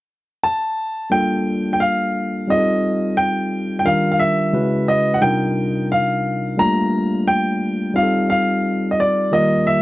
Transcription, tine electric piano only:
1.10 2.45 G3 medium
1.10 2.45 A#3 soft
1.10 2.45 D4 medium
1.10 2.46 F4 medium
1.10 2.46 A4 medium
2.47 3.82 G3 medium
2.47 3.82 C4 medium
2.47 3.83 D#4 medium
2.47 3.83 F4 medium
2.47 2.57 G#4 medium
2.57 3.87 A4 medium
3.84 4.53 D#3 medium
3.84 4.53 G3 medium
3.84 4.53 D4 medium
3.84 4.54 F4 medium
3.84 4.54 A#4 medium
4.53 5.22 C#3 medium
4.53 5.22 G#3 medium
4.53 5.22 C#4 medium
4.53 5.22 E4 medium
4.53 5.22 F#4 medium
4.53 5.22 B4 medium
5.20 6.55 C3 medium
5.20 6.55 G3 medium
5.20 6.56 D4 medium
5.20 6.56 D#4 medium
5.20 6.56 F4 medium
5.20 6.56 A#4 medium
6.57 7.92 G3 medium
6.57 7.93 A3 medium
6.57 7.92 A#3 medium
6.57 7.92 D4 medium
6.57 7.93 F4 medium
7.94 9.28 G3 medium
7.94 9.29 C4 soft
7.94 9.29 D#4 medium
7.94 9.29 F4 medium
7.94 8.03 G4 soft
8.03 9.33 A4 medium
9.32 9.82 D#3 medium
9.32 9.82 G3 medium
9.32 9.82 A#3 medium
9.32 9.82 F4 medium
9.32 9.82 A#4 medium

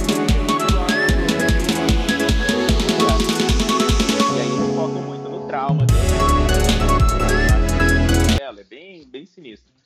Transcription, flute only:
0.49 0.57 C#6 medium
0.60 0.76 E6 medium
0.89 1.13 A6 medium
1.40 1.56 G#6 medium
2.09 2.16 G#6 medium
2.20 2.26 G#6 medium
2.40 2.53 G#6 medium
3.00 3.16 C#6 medium
3.69 3.77 C#6 medium
3.79 3.96 E6 medium
4.19 4.29 C#6 medium
6.19 6.36 C#6 medium
6.89 6.97 C#6 medium
7.00 7.16 E6 medium
7.29 7.53 A6 medium
7.80 7.96 G#6 medium

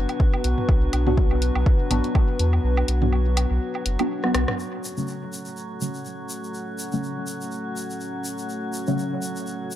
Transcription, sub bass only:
0.44 0.55 B1 medium
0.69 0.88 B1 loud
0.93 1.51 B1 medium
1.55 1.64 B1 medium
1.91 2.01 A1 loud
2.39 2.59 E2 medium
2.64 2.83 B1 loud
2.88 3.46 B1 medium
3.51 3.59 B1 medium
3.86 3.96 F#1 loud
4.35 4.45 B1 medium

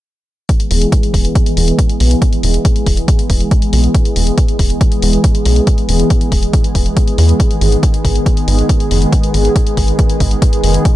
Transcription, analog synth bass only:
0.71 0.86 E1 medium
1.14 1.29 E1 medium
1.57 1.72 E1 medium
2.00 2.15 B1 medium
2.43 2.58 E1 medium
2.87 3.01 E1 medium
3.30 3.45 E1 medium
3.73 3.88 B1 medium
4.16 4.31 E1 medium
4.59 4.74 E1 medium
5.03 5.17 E1 medium
5.46 5.60 B1 medium
5.89 6.04 E1 medium
6.32 6.47 E1 medium
6.75 6.90 E1 medium
7.18 7.33 E2 medium
7.61 7.76 G#1 medium
8.05 8.19 G#1 medium
8.48 8.63 G#1 medium
8.91 9.06 F#1 medium
9.34 9.49 G#1 medium
9.77 9.92 G#1 medium
10.20 10.35 G#1 medium
10.63 10.78 F#1 medium

